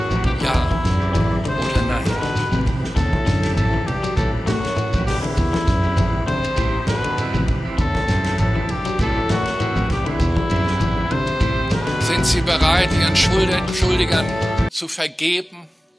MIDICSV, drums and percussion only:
0, 0, Header, 1, 3, 480
1, 0, Start_track
1, 0, Tempo, 603622
1, 1392, Time_signature, 4, 2, 24, 8
1, 11679, End_track
2, 0, Start_track
2, 0, Title_t, "Shekere"
2, 86, Note_on_c, 9, 82, 69
2, 166, Note_off_c, 9, 82, 0
2, 194, Note_on_c, 9, 82, 30
2, 274, Note_off_c, 9, 82, 0
2, 433, Note_on_c, 9, 82, 75
2, 513, Note_off_c, 9, 82, 0
2, 677, Note_on_c, 9, 82, 94
2, 756, Note_off_c, 9, 82, 0
2, 803, Note_on_c, 9, 82, 32
2, 882, Note_off_c, 9, 82, 0
2, 910, Note_on_c, 9, 82, 100
2, 990, Note_off_c, 9, 82, 0
2, 1152, Note_on_c, 9, 82, 30
2, 1232, Note_off_c, 9, 82, 0
2, 1284, Note_on_c, 9, 82, 80
2, 1363, Note_off_c, 9, 82, 0
2, 1392, Note_on_c, 9, 82, 75
2, 1472, Note_off_c, 9, 82, 0
2, 1641, Note_on_c, 9, 82, 94
2, 1720, Note_off_c, 9, 82, 0
2, 1769, Note_on_c, 9, 82, 30
2, 1848, Note_off_c, 9, 82, 0
2, 1874, Note_on_c, 9, 82, 99
2, 1953, Note_off_c, 9, 82, 0
2, 2006, Note_on_c, 9, 82, 79
2, 2085, Note_off_c, 9, 82, 0
2, 2123, Note_on_c, 9, 82, 30
2, 2202, Note_off_c, 9, 82, 0
2, 2360, Note_on_c, 9, 82, 80
2, 2439, Note_off_c, 9, 82, 0
2, 2596, Note_on_c, 9, 82, 93
2, 2676, Note_off_c, 9, 82, 0
2, 2729, Note_on_c, 9, 82, 33
2, 2808, Note_off_c, 9, 82, 0
2, 2840, Note_on_c, 9, 82, 91
2, 2919, Note_off_c, 9, 82, 0
2, 3081, Note_on_c, 9, 82, 29
2, 3161, Note_off_c, 9, 82, 0
2, 3210, Note_on_c, 9, 82, 79
2, 3289, Note_off_c, 9, 82, 0
2, 3316, Note_on_c, 9, 82, 79
2, 3395, Note_off_c, 9, 82, 0
2, 3553, Note_on_c, 9, 82, 99
2, 3632, Note_off_c, 9, 82, 0
2, 3685, Note_on_c, 9, 82, 29
2, 3764, Note_off_c, 9, 82, 0
2, 3789, Note_on_c, 9, 82, 91
2, 3868, Note_off_c, 9, 82, 0
2, 3920, Note_on_c, 9, 82, 75
2, 3999, Note_off_c, 9, 82, 0
2, 4029, Note_on_c, 9, 82, 28
2, 4108, Note_off_c, 9, 82, 0
2, 4268, Note_on_c, 9, 82, 80
2, 4348, Note_off_c, 9, 82, 0
2, 4509, Note_on_c, 9, 82, 100
2, 4589, Note_off_c, 9, 82, 0
2, 4637, Note_on_c, 9, 82, 30
2, 4716, Note_off_c, 9, 82, 0
2, 4745, Note_on_c, 9, 82, 102
2, 4825, Note_off_c, 9, 82, 0
2, 4993, Note_on_c, 9, 82, 31
2, 5073, Note_off_c, 9, 82, 0
2, 5120, Note_on_c, 9, 82, 84
2, 5200, Note_off_c, 9, 82, 0
2, 5220, Note_on_c, 9, 82, 81
2, 5300, Note_off_c, 9, 82, 0
2, 5467, Note_on_c, 9, 82, 96
2, 5547, Note_off_c, 9, 82, 0
2, 5599, Note_on_c, 9, 82, 28
2, 5679, Note_off_c, 9, 82, 0
2, 5709, Note_on_c, 9, 82, 95
2, 5788, Note_off_c, 9, 82, 0
2, 5837, Note_on_c, 9, 82, 73
2, 5917, Note_off_c, 9, 82, 0
2, 5953, Note_on_c, 9, 82, 27
2, 6032, Note_off_c, 9, 82, 0
2, 6193, Note_on_c, 9, 82, 81
2, 6273, Note_off_c, 9, 82, 0
2, 6427, Note_on_c, 9, 82, 93
2, 6507, Note_off_c, 9, 82, 0
2, 6556, Note_on_c, 9, 82, 30
2, 6636, Note_off_c, 9, 82, 0
2, 6670, Note_on_c, 9, 82, 99
2, 6749, Note_off_c, 9, 82, 0
2, 6913, Note_on_c, 9, 82, 30
2, 6993, Note_off_c, 9, 82, 0
2, 7040, Note_on_c, 9, 82, 76
2, 7120, Note_off_c, 9, 82, 0
2, 7157, Note_on_c, 9, 82, 81
2, 7236, Note_off_c, 9, 82, 0
2, 7396, Note_on_c, 9, 82, 99
2, 7475, Note_off_c, 9, 82, 0
2, 7529, Note_on_c, 9, 82, 30
2, 7608, Note_off_c, 9, 82, 0
2, 7633, Note_on_c, 9, 82, 95
2, 7713, Note_off_c, 9, 82, 0
2, 7761, Note_on_c, 9, 82, 69
2, 7841, Note_off_c, 9, 82, 0
2, 7873, Note_on_c, 9, 82, 30
2, 7952, Note_off_c, 9, 82, 0
2, 8115, Note_on_c, 9, 82, 81
2, 8194, Note_off_c, 9, 82, 0
2, 8346, Note_on_c, 9, 82, 92
2, 8426, Note_off_c, 9, 82, 0
2, 8481, Note_on_c, 9, 82, 33
2, 8560, Note_off_c, 9, 82, 0
2, 8588, Note_on_c, 9, 82, 98
2, 8668, Note_off_c, 9, 82, 0
2, 8835, Note_on_c, 9, 82, 30
2, 8914, Note_off_c, 9, 82, 0
2, 8956, Note_on_c, 9, 82, 76
2, 9035, Note_off_c, 9, 82, 0
2, 9067, Note_on_c, 9, 82, 76
2, 9146, Note_off_c, 9, 82, 0
2, 9303, Note_on_c, 9, 82, 107
2, 9383, Note_off_c, 9, 82, 0
2, 9438, Note_on_c, 9, 82, 27
2, 9517, Note_off_c, 9, 82, 0
2, 9548, Note_on_c, 9, 82, 91
2, 9627, Note_off_c, 9, 82, 0
2, 9682, Note_on_c, 9, 82, 77
2, 9762, Note_off_c, 9, 82, 0
2, 9796, Note_on_c, 9, 82, 32
2, 9875, Note_off_c, 9, 82, 0
2, 10032, Note_on_c, 9, 82, 72
2, 10111, Note_off_c, 9, 82, 0
2, 10272, Note_on_c, 9, 82, 90
2, 10352, Note_off_c, 9, 82, 0
2, 10406, Note_on_c, 9, 82, 35
2, 10486, Note_off_c, 9, 82, 0
2, 10509, Note_on_c, 9, 82, 100
2, 10588, Note_off_c, 9, 82, 0
2, 10752, Note_on_c, 9, 82, 30
2, 10831, Note_off_c, 9, 82, 0
2, 10879, Note_on_c, 9, 82, 75
2, 10959, Note_off_c, 9, 82, 0
2, 10983, Note_on_c, 9, 82, 84
2, 11062, Note_off_c, 9, 82, 0
2, 11229, Note_on_c, 9, 82, 97
2, 11309, Note_off_c, 9, 82, 0
2, 11360, Note_on_c, 9, 82, 31
2, 11440, Note_off_c, 9, 82, 0
2, 11462, Note_on_c, 9, 82, 88
2, 11541, Note_off_c, 9, 82, 0
2, 11588, Note_on_c, 9, 82, 74
2, 11668, Note_off_c, 9, 82, 0
2, 11679, End_track
3, 0, Start_track
3, 0, Title_t, "Drums"
3, 94, Note_on_c, 9, 63, 93
3, 174, Note_off_c, 9, 63, 0
3, 190, Note_on_c, 9, 53, 60
3, 193, Note_on_c, 9, 36, 66
3, 198, Note_on_c, 9, 64, 92
3, 269, Note_off_c, 9, 53, 0
3, 273, Note_off_c, 9, 36, 0
3, 277, Note_off_c, 9, 64, 0
3, 318, Note_on_c, 9, 53, 54
3, 398, Note_off_c, 9, 53, 0
3, 431, Note_on_c, 9, 53, 58
3, 433, Note_on_c, 9, 36, 77
3, 441, Note_on_c, 9, 63, 36
3, 510, Note_off_c, 9, 53, 0
3, 513, Note_off_c, 9, 36, 0
3, 521, Note_off_c, 9, 63, 0
3, 564, Note_on_c, 9, 36, 69
3, 568, Note_on_c, 9, 63, 107
3, 643, Note_off_c, 9, 36, 0
3, 648, Note_off_c, 9, 63, 0
3, 676, Note_on_c, 9, 53, 58
3, 682, Note_on_c, 9, 38, 28
3, 755, Note_off_c, 9, 53, 0
3, 762, Note_off_c, 9, 38, 0
3, 914, Note_on_c, 9, 53, 56
3, 917, Note_on_c, 9, 63, 88
3, 993, Note_off_c, 9, 53, 0
3, 997, Note_off_c, 9, 63, 0
3, 1051, Note_on_c, 9, 63, 66
3, 1130, Note_off_c, 9, 63, 0
3, 1154, Note_on_c, 9, 53, 57
3, 1164, Note_on_c, 9, 64, 85
3, 1234, Note_off_c, 9, 53, 0
3, 1243, Note_off_c, 9, 64, 0
3, 1288, Note_on_c, 9, 53, 58
3, 1295, Note_on_c, 9, 38, 33
3, 1368, Note_off_c, 9, 53, 0
3, 1374, Note_off_c, 9, 38, 0
3, 1394, Note_on_c, 9, 53, 58
3, 1397, Note_on_c, 9, 36, 88
3, 1400, Note_on_c, 9, 38, 28
3, 1403, Note_on_c, 9, 63, 39
3, 1474, Note_off_c, 9, 53, 0
3, 1476, Note_off_c, 9, 36, 0
3, 1480, Note_off_c, 9, 38, 0
3, 1483, Note_off_c, 9, 63, 0
3, 1633, Note_on_c, 9, 63, 107
3, 1639, Note_on_c, 9, 53, 65
3, 1645, Note_on_c, 9, 38, 89
3, 1713, Note_off_c, 9, 63, 0
3, 1718, Note_off_c, 9, 53, 0
3, 1725, Note_off_c, 9, 38, 0
3, 1773, Note_on_c, 9, 53, 54
3, 1779, Note_on_c, 9, 38, 29
3, 1852, Note_off_c, 9, 53, 0
3, 1859, Note_off_c, 9, 38, 0
3, 1874, Note_on_c, 9, 63, 36
3, 1885, Note_on_c, 9, 53, 54
3, 1891, Note_on_c, 9, 38, 29
3, 1954, Note_off_c, 9, 63, 0
3, 1964, Note_off_c, 9, 53, 0
3, 1971, Note_off_c, 9, 38, 0
3, 2001, Note_on_c, 9, 63, 86
3, 2081, Note_off_c, 9, 63, 0
3, 2116, Note_on_c, 9, 64, 95
3, 2120, Note_on_c, 9, 36, 68
3, 2124, Note_on_c, 9, 53, 59
3, 2195, Note_off_c, 9, 64, 0
3, 2199, Note_off_c, 9, 36, 0
3, 2204, Note_off_c, 9, 53, 0
3, 2260, Note_on_c, 9, 38, 26
3, 2340, Note_off_c, 9, 38, 0
3, 2358, Note_on_c, 9, 36, 75
3, 2359, Note_on_c, 9, 53, 58
3, 2360, Note_on_c, 9, 63, 36
3, 2360, Note_on_c, 9, 64, 84
3, 2365, Note_on_c, 9, 38, 30
3, 2437, Note_off_c, 9, 36, 0
3, 2438, Note_off_c, 9, 53, 0
3, 2439, Note_off_c, 9, 63, 0
3, 2439, Note_off_c, 9, 64, 0
3, 2445, Note_off_c, 9, 38, 0
3, 2489, Note_on_c, 9, 36, 69
3, 2490, Note_on_c, 9, 63, 101
3, 2568, Note_off_c, 9, 36, 0
3, 2570, Note_off_c, 9, 63, 0
3, 2602, Note_on_c, 9, 53, 51
3, 2608, Note_on_c, 9, 38, 26
3, 2681, Note_off_c, 9, 53, 0
3, 2688, Note_off_c, 9, 38, 0
3, 2730, Note_on_c, 9, 53, 58
3, 2736, Note_on_c, 9, 38, 31
3, 2809, Note_off_c, 9, 53, 0
3, 2816, Note_off_c, 9, 38, 0
3, 2842, Note_on_c, 9, 53, 51
3, 2842, Note_on_c, 9, 63, 86
3, 2921, Note_off_c, 9, 53, 0
3, 2921, Note_off_c, 9, 63, 0
3, 2968, Note_on_c, 9, 63, 69
3, 3047, Note_off_c, 9, 63, 0
3, 3084, Note_on_c, 9, 64, 86
3, 3085, Note_on_c, 9, 53, 53
3, 3163, Note_off_c, 9, 64, 0
3, 3164, Note_off_c, 9, 53, 0
3, 3212, Note_on_c, 9, 53, 49
3, 3292, Note_off_c, 9, 53, 0
3, 3318, Note_on_c, 9, 36, 92
3, 3320, Note_on_c, 9, 63, 38
3, 3320, Note_on_c, 9, 64, 74
3, 3322, Note_on_c, 9, 53, 54
3, 3398, Note_off_c, 9, 36, 0
3, 3400, Note_off_c, 9, 63, 0
3, 3400, Note_off_c, 9, 64, 0
3, 3402, Note_off_c, 9, 53, 0
3, 3558, Note_on_c, 9, 63, 104
3, 3562, Note_on_c, 9, 53, 57
3, 3568, Note_on_c, 9, 38, 77
3, 3637, Note_off_c, 9, 63, 0
3, 3642, Note_off_c, 9, 53, 0
3, 3648, Note_off_c, 9, 38, 0
3, 3695, Note_on_c, 9, 53, 54
3, 3701, Note_on_c, 9, 38, 29
3, 3774, Note_off_c, 9, 53, 0
3, 3780, Note_off_c, 9, 38, 0
3, 3799, Note_on_c, 9, 63, 33
3, 3803, Note_on_c, 9, 53, 45
3, 3879, Note_off_c, 9, 63, 0
3, 3883, Note_off_c, 9, 53, 0
3, 3926, Note_on_c, 9, 36, 76
3, 3929, Note_on_c, 9, 63, 92
3, 4006, Note_off_c, 9, 36, 0
3, 4009, Note_off_c, 9, 63, 0
3, 4032, Note_on_c, 9, 64, 82
3, 4039, Note_on_c, 9, 46, 69
3, 4046, Note_on_c, 9, 38, 30
3, 4112, Note_off_c, 9, 64, 0
3, 4119, Note_off_c, 9, 46, 0
3, 4125, Note_off_c, 9, 38, 0
3, 4168, Note_on_c, 9, 53, 50
3, 4248, Note_off_c, 9, 53, 0
3, 4274, Note_on_c, 9, 36, 71
3, 4275, Note_on_c, 9, 53, 57
3, 4277, Note_on_c, 9, 63, 39
3, 4277, Note_on_c, 9, 64, 82
3, 4353, Note_off_c, 9, 36, 0
3, 4355, Note_off_c, 9, 53, 0
3, 4356, Note_off_c, 9, 63, 0
3, 4356, Note_off_c, 9, 64, 0
3, 4404, Note_on_c, 9, 63, 99
3, 4410, Note_on_c, 9, 38, 30
3, 4484, Note_off_c, 9, 63, 0
3, 4490, Note_off_c, 9, 38, 0
3, 4514, Note_on_c, 9, 36, 73
3, 4514, Note_on_c, 9, 53, 55
3, 4520, Note_on_c, 9, 38, 29
3, 4593, Note_off_c, 9, 36, 0
3, 4593, Note_off_c, 9, 53, 0
3, 4600, Note_off_c, 9, 38, 0
3, 4746, Note_on_c, 9, 63, 81
3, 4756, Note_on_c, 9, 53, 56
3, 4825, Note_off_c, 9, 63, 0
3, 4835, Note_off_c, 9, 53, 0
3, 4876, Note_on_c, 9, 63, 68
3, 4956, Note_off_c, 9, 63, 0
3, 4990, Note_on_c, 9, 63, 74
3, 4990, Note_on_c, 9, 64, 84
3, 4994, Note_on_c, 9, 53, 59
3, 5070, Note_off_c, 9, 63, 0
3, 5070, Note_off_c, 9, 64, 0
3, 5074, Note_off_c, 9, 53, 0
3, 5125, Note_on_c, 9, 53, 53
3, 5205, Note_off_c, 9, 53, 0
3, 5227, Note_on_c, 9, 63, 33
3, 5228, Note_on_c, 9, 53, 59
3, 5232, Note_on_c, 9, 36, 87
3, 5306, Note_off_c, 9, 63, 0
3, 5308, Note_off_c, 9, 53, 0
3, 5312, Note_off_c, 9, 36, 0
3, 5463, Note_on_c, 9, 63, 104
3, 5467, Note_on_c, 9, 53, 61
3, 5474, Note_on_c, 9, 38, 79
3, 5542, Note_off_c, 9, 63, 0
3, 5547, Note_off_c, 9, 53, 0
3, 5553, Note_off_c, 9, 38, 0
3, 5600, Note_on_c, 9, 53, 58
3, 5679, Note_off_c, 9, 53, 0
3, 5706, Note_on_c, 9, 63, 36
3, 5710, Note_on_c, 9, 53, 56
3, 5785, Note_off_c, 9, 63, 0
3, 5789, Note_off_c, 9, 53, 0
3, 5841, Note_on_c, 9, 63, 89
3, 5921, Note_off_c, 9, 63, 0
3, 5949, Note_on_c, 9, 53, 56
3, 5949, Note_on_c, 9, 64, 79
3, 5952, Note_on_c, 9, 36, 70
3, 6028, Note_off_c, 9, 53, 0
3, 6029, Note_off_c, 9, 64, 0
3, 6032, Note_off_c, 9, 36, 0
3, 6189, Note_on_c, 9, 53, 61
3, 6191, Note_on_c, 9, 36, 75
3, 6193, Note_on_c, 9, 63, 38
3, 6193, Note_on_c, 9, 64, 73
3, 6269, Note_off_c, 9, 53, 0
3, 6271, Note_off_c, 9, 36, 0
3, 6272, Note_off_c, 9, 63, 0
3, 6272, Note_off_c, 9, 64, 0
3, 6320, Note_on_c, 9, 63, 111
3, 6321, Note_on_c, 9, 36, 65
3, 6321, Note_on_c, 9, 38, 29
3, 6400, Note_off_c, 9, 36, 0
3, 6400, Note_off_c, 9, 63, 0
3, 6401, Note_off_c, 9, 38, 0
3, 6428, Note_on_c, 9, 53, 51
3, 6434, Note_on_c, 9, 38, 30
3, 6507, Note_off_c, 9, 53, 0
3, 6513, Note_off_c, 9, 38, 0
3, 6556, Note_on_c, 9, 53, 54
3, 6562, Note_on_c, 9, 38, 33
3, 6635, Note_off_c, 9, 53, 0
3, 6641, Note_off_c, 9, 38, 0
3, 6665, Note_on_c, 9, 53, 53
3, 6671, Note_on_c, 9, 63, 94
3, 6744, Note_off_c, 9, 53, 0
3, 6751, Note_off_c, 9, 63, 0
3, 6803, Note_on_c, 9, 63, 70
3, 6882, Note_off_c, 9, 63, 0
3, 6909, Note_on_c, 9, 53, 56
3, 6909, Note_on_c, 9, 63, 70
3, 6909, Note_on_c, 9, 64, 77
3, 6988, Note_off_c, 9, 53, 0
3, 6989, Note_off_c, 9, 63, 0
3, 6989, Note_off_c, 9, 64, 0
3, 7037, Note_on_c, 9, 53, 51
3, 7117, Note_off_c, 9, 53, 0
3, 7147, Note_on_c, 9, 53, 49
3, 7150, Note_on_c, 9, 36, 96
3, 7157, Note_on_c, 9, 63, 36
3, 7157, Note_on_c, 9, 64, 78
3, 7227, Note_off_c, 9, 53, 0
3, 7230, Note_off_c, 9, 36, 0
3, 7237, Note_off_c, 9, 63, 0
3, 7237, Note_off_c, 9, 64, 0
3, 7388, Note_on_c, 9, 53, 54
3, 7395, Note_on_c, 9, 38, 84
3, 7397, Note_on_c, 9, 63, 111
3, 7468, Note_off_c, 9, 53, 0
3, 7474, Note_off_c, 9, 38, 0
3, 7476, Note_off_c, 9, 63, 0
3, 7519, Note_on_c, 9, 53, 53
3, 7525, Note_on_c, 9, 38, 28
3, 7598, Note_off_c, 9, 53, 0
3, 7605, Note_off_c, 9, 38, 0
3, 7632, Note_on_c, 9, 53, 49
3, 7639, Note_on_c, 9, 63, 37
3, 7712, Note_off_c, 9, 53, 0
3, 7718, Note_off_c, 9, 63, 0
3, 7766, Note_on_c, 9, 63, 86
3, 7846, Note_off_c, 9, 63, 0
3, 7871, Note_on_c, 9, 53, 54
3, 7872, Note_on_c, 9, 36, 69
3, 7877, Note_on_c, 9, 38, 32
3, 7877, Note_on_c, 9, 64, 83
3, 7950, Note_off_c, 9, 53, 0
3, 7951, Note_off_c, 9, 36, 0
3, 7957, Note_off_c, 9, 38, 0
3, 7957, Note_off_c, 9, 64, 0
3, 8001, Note_on_c, 9, 53, 47
3, 8081, Note_off_c, 9, 53, 0
3, 8107, Note_on_c, 9, 53, 57
3, 8110, Note_on_c, 9, 36, 76
3, 8120, Note_on_c, 9, 63, 38
3, 8120, Note_on_c, 9, 64, 75
3, 8187, Note_off_c, 9, 53, 0
3, 8190, Note_off_c, 9, 36, 0
3, 8200, Note_off_c, 9, 63, 0
3, 8200, Note_off_c, 9, 64, 0
3, 8241, Note_on_c, 9, 36, 68
3, 8243, Note_on_c, 9, 63, 104
3, 8320, Note_off_c, 9, 36, 0
3, 8322, Note_off_c, 9, 63, 0
3, 8356, Note_on_c, 9, 53, 55
3, 8436, Note_off_c, 9, 53, 0
3, 8487, Note_on_c, 9, 38, 28
3, 8567, Note_off_c, 9, 38, 0
3, 8594, Note_on_c, 9, 53, 50
3, 8594, Note_on_c, 9, 63, 84
3, 8673, Note_off_c, 9, 63, 0
3, 8674, Note_off_c, 9, 53, 0
3, 8727, Note_on_c, 9, 63, 69
3, 8807, Note_off_c, 9, 63, 0
3, 8832, Note_on_c, 9, 53, 51
3, 8835, Note_on_c, 9, 64, 87
3, 8912, Note_off_c, 9, 53, 0
3, 8914, Note_off_c, 9, 64, 0
3, 8964, Note_on_c, 9, 53, 55
3, 9043, Note_off_c, 9, 53, 0
3, 9071, Note_on_c, 9, 36, 96
3, 9074, Note_on_c, 9, 53, 58
3, 9079, Note_on_c, 9, 63, 38
3, 9079, Note_on_c, 9, 64, 75
3, 9151, Note_off_c, 9, 36, 0
3, 9153, Note_off_c, 9, 53, 0
3, 9158, Note_off_c, 9, 63, 0
3, 9158, Note_off_c, 9, 64, 0
3, 9312, Note_on_c, 9, 53, 68
3, 9315, Note_on_c, 9, 63, 108
3, 9318, Note_on_c, 9, 38, 83
3, 9391, Note_off_c, 9, 53, 0
3, 9394, Note_off_c, 9, 63, 0
3, 9398, Note_off_c, 9, 38, 0
3, 9437, Note_on_c, 9, 53, 60
3, 9443, Note_on_c, 9, 38, 30
3, 9516, Note_off_c, 9, 53, 0
3, 9523, Note_off_c, 9, 38, 0
3, 9546, Note_on_c, 9, 53, 57
3, 9553, Note_on_c, 9, 63, 35
3, 9626, Note_off_c, 9, 53, 0
3, 9633, Note_off_c, 9, 63, 0
3, 9682, Note_on_c, 9, 63, 84
3, 9762, Note_off_c, 9, 63, 0
3, 9788, Note_on_c, 9, 36, 70
3, 9788, Note_on_c, 9, 53, 54
3, 9793, Note_on_c, 9, 64, 79
3, 9794, Note_on_c, 9, 38, 32
3, 9867, Note_off_c, 9, 53, 0
3, 9868, Note_off_c, 9, 36, 0
3, 9873, Note_off_c, 9, 64, 0
3, 9874, Note_off_c, 9, 38, 0
3, 9924, Note_on_c, 9, 38, 29
3, 10003, Note_off_c, 9, 38, 0
3, 10024, Note_on_c, 9, 53, 63
3, 10028, Note_on_c, 9, 36, 80
3, 10104, Note_off_c, 9, 53, 0
3, 10107, Note_off_c, 9, 36, 0
3, 10157, Note_on_c, 9, 36, 71
3, 10158, Note_on_c, 9, 63, 106
3, 10237, Note_off_c, 9, 36, 0
3, 10237, Note_off_c, 9, 63, 0
3, 10267, Note_on_c, 9, 53, 55
3, 10274, Note_on_c, 9, 38, 29
3, 10347, Note_off_c, 9, 53, 0
3, 10353, Note_off_c, 9, 38, 0
3, 10395, Note_on_c, 9, 53, 62
3, 10475, Note_off_c, 9, 53, 0
3, 10506, Note_on_c, 9, 53, 56
3, 10512, Note_on_c, 9, 63, 98
3, 10585, Note_off_c, 9, 53, 0
3, 10591, Note_off_c, 9, 63, 0
3, 10644, Note_on_c, 9, 63, 69
3, 10724, Note_off_c, 9, 63, 0
3, 10746, Note_on_c, 9, 53, 57
3, 10754, Note_on_c, 9, 63, 74
3, 10754, Note_on_c, 9, 64, 82
3, 10825, Note_off_c, 9, 53, 0
3, 10834, Note_off_c, 9, 63, 0
3, 10834, Note_off_c, 9, 64, 0
3, 10876, Note_on_c, 9, 53, 52
3, 10955, Note_off_c, 9, 53, 0
3, 10985, Note_on_c, 9, 53, 53
3, 10988, Note_on_c, 9, 36, 95
3, 10995, Note_on_c, 9, 63, 37
3, 10995, Note_on_c, 9, 64, 77
3, 11065, Note_off_c, 9, 53, 0
3, 11068, Note_off_c, 9, 36, 0
3, 11075, Note_off_c, 9, 63, 0
3, 11075, Note_off_c, 9, 64, 0
3, 11229, Note_on_c, 9, 53, 61
3, 11235, Note_on_c, 9, 38, 81
3, 11237, Note_on_c, 9, 63, 108
3, 11308, Note_off_c, 9, 53, 0
3, 11315, Note_off_c, 9, 38, 0
3, 11317, Note_off_c, 9, 63, 0
3, 11360, Note_on_c, 9, 53, 57
3, 11439, Note_off_c, 9, 53, 0
3, 11470, Note_on_c, 9, 53, 47
3, 11478, Note_on_c, 9, 63, 37
3, 11549, Note_off_c, 9, 53, 0
3, 11557, Note_off_c, 9, 63, 0
3, 11598, Note_on_c, 9, 36, 79
3, 11598, Note_on_c, 9, 63, 84
3, 11677, Note_off_c, 9, 63, 0
3, 11678, Note_off_c, 9, 36, 0
3, 11679, End_track
0, 0, End_of_file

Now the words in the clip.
Ja oder nein? Sind Sie bereit, Ihren Schuldigern zu vergeben,